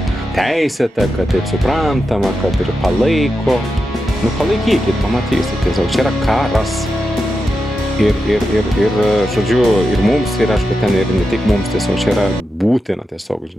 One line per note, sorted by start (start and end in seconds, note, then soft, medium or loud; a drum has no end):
0.07 0.36 C#1 loud
0.07 0.37 C#2 loud
0.07 kick loud
0.38 crash medium
0.99 1.29 C#1 medium
0.99 1.24 C#2 medium
0.99 snare loud
0.99 crash medium
1.30 1.59 G#1 medium
1.30 1.59 G#2 loud
1.30 kick loud
1.59 1.90 C#1 medium
1.59 1.91 C#2 medium
1.59 kick loud
1.59 crash medium
1.91 2.20 C#1 medium
1.91 2.17 C#2 medium
2.22 2.51 F#1 medium
2.22 2.53 F#2 loud
2.22 snare loud
2.22 crash medium
2.54 2.83 C#1 medium
2.54 2.84 C#2 loud
2.54 kick loud
2.85 3.43 A1 loud
2.85 3.46 A2 loud
2.85 kick loud
2.85 crash medium
3.45 4.04 C#2 medium
3.45 4.07 C#3 loud
3.45 snare medium
3.63 snare medium
3.77 kick medium
3.95 snare loud
4.07 4.36 C#1 medium
4.07 4.38 C#2 medium
4.07 4.38 G#2 medium
4.07 4.39 C#3 medium
4.07 4.22 G#3 medium
4.07 4.16 E4 medium
4.07 8.67 G#4 medium
4.07 8.67 C#5 medium
4.07 8.67 E5 medium
4.07 8.67 C#6 medium
4.07 kick loud
4.07 crash loud
4.07 crash medium
4.38 4.67 C#1 loud
4.38 4.70 C#2 medium
4.38 4.70 G#2 medium
4.38 4.71 C#3 medium
4.38 4.93 A3 loud
4.38 4.90 F#4 medium
4.38 crash medium
4.70 5.25 C#1 medium
4.70 5.01 C#2 medium
4.70 5.01 G#2 loud
4.70 5.01 C#3 loud
4.70 snare loud
4.70 crash loud
4.90 5.14 G#3 medium
4.90 5.11 E4 medium
5.01 5.31 C#2 medium
5.01 5.32 G#2 medium
5.01 5.32 C#3 medium
5.01 kick medium
5.01 crash medium
5.11 5.35 B3 medium
5.11 5.29 G#4 medium
5.31 5.59 C#1 loud
5.31 5.62 C#2 loud
5.31 5.62 G#2 medium
5.31 5.63 C#3 loud
5.31 5.93 C#4 loud
5.31 5.91 G#4 medium
5.31 crash medium
5.62 5.90 C#1 loud
5.62 5.92 C#2 medium
5.62 5.93 G#2 medium
5.62 5.93 C#3 medium
5.62 kick medium
5.62 crash medium
5.92 6.48 C#1 medium
5.92 6.23 C#2 medium
5.92 6.23 G#2 loud
5.92 6.24 C#3 loud
5.92 6.57 C#4 loud
5.92 6.51 G#4 medium
5.92 snare loud
5.92 crash medium
6.24 6.54 C#2 medium
6.24 6.54 G#2 loud
6.24 6.54 C#3 loud
6.24 kick medium
6.24 snare soft
6.24 crash medium
6.55 6.83 C#1 medium
6.55 6.84 C#2 medium
6.55 6.85 G#2 loud
6.55 6.85 C#3 loud
6.55 6.86 E4 loud
6.55 6.85 C#5 medium
6.55 kick loud
6.55 crash medium
6.85 7.14 C#1 medium
6.85 7.15 C#2 medium
6.85 7.16 G#2 medium
6.85 7.16 C#3 loud
6.85 7.49 E4 loud
6.85 7.47 C#5 medium
6.85 crash medium
7.16 7.72 C#1 medium
7.16 7.45 C#2 medium
7.16 7.46 G#2 medium
7.16 7.47 C#3 loud
7.16 snare loud
7.16 crash loud
7.47 7.77 C#2 medium
7.47 7.78 G#2 medium
7.47 7.78 C#3 loud
7.47 8.44 C#4 loud
7.47 8.44 G#4 medium
7.47 kick medium
7.47 crash medium
7.78 8.33 C#1 loud
7.78 8.08 C#2 medium
7.78 8.09 G#2 loud
7.78 8.10 C#3 loud
7.78 crash medium
8.10 8.39 C#2 medium
8.10 8.40 G#2 medium
8.10 8.40 C#3 medium
8.10 kick medium
8.10 crash medium
8.40 8.73 C#1 medium
8.40 8.69 C#2 loud
8.40 8.70 G#2 loud
8.40 8.70 C#3 loud
8.40 snare loud
8.40 crash medium
8.70 8.99 B1 loud
8.70 9.01 B2 medium
8.70 9.02 F#3 loud
8.70 9.35 B3 loud
8.70 9.02 B3 loud
8.70 12.40 D4 medium
8.70 9.29 F#4 medium
8.70 12.40 B4 medium
8.70 11.16 F#5 medium
8.70 kick loud
8.70 crash medium
9.01 9.30 B1 medium
9.01 9.32 B2 loud
9.01 9.33 F#3 medium
9.01 9.34 B3 loud
9.01 crash medium
9.33 9.60 B1 medium
9.33 9.63 B2 medium
9.33 9.64 F#3 loud
9.33 9.64 B3 loud
9.33 9.94 F#4 loud
9.33 9.95 D5 medium
9.33 crash medium
9.63 10.19 B1 medium
9.63 9.93 B2 medium
9.63 9.94 F#3 medium
9.63 9.96 B3 loud
9.63 snare loud
9.63 crash loud
9.94 10.24 B2 medium
9.94 10.25 F#3 medium
9.94 10.26 B3 loud
9.94 11.14 F#4 loud
9.94 11.15 D5 medium
9.94 kick medium
9.94 crash medium
10.25 10.53 B1 medium
10.25 10.55 B2 loud
10.25 10.56 F#3 loud
10.25 10.57 B3 loud
10.25 crash medium
10.56 10.84 B1 medium
10.56 10.86 B2 medium
10.56 10.86 F#3 medium
10.56 10.88 B3 loud
10.56 kick medium
10.56 crash medium
10.87 11.42 B1 medium
10.87 11.17 B2 loud
10.87 11.17 F#3 loud
10.87 11.19 B3 loud
10.87 snare loud
10.87 crash medium
11.17 11.47 B2 medium
11.17 11.47 F#3 medium
11.17 11.49 B3 loud
11.17 11.52 E4 loud
11.17 12.40 G#5 medium
11.17 kick medium
11.17 crash medium
11.21 11.48 C#5 medium
11.48 11.76 B1 medium
11.48 11.77 B2 medium
11.48 11.77 F#3 medium
11.48 11.79 B3 medium
11.48 12.40 D4 loud
11.48 12.40 B4 medium
11.48 kick loud
11.48 crash medium
11.78 12.07 B1 medium
11.78 12.07 B2 medium
11.78 12.08 F#3 medium
11.78 12.09 B3 medium
11.78 crash medium
12.09 12.40 B1 medium
12.09 12.39 B2 medium
12.09 12.39 F#3 medium
12.09 12.40 B3 medium
12.09 snare loud
12.09 crash loud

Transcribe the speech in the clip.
teisėta kad taip suprantama kad ir palaiko. Nu palaikykit pamatysit tiesiog čia yra karas. Ir ir ir ir žodžiu ir mums ir aišku ten ir ne tik mums tiesiog čia yra būtina tiesiog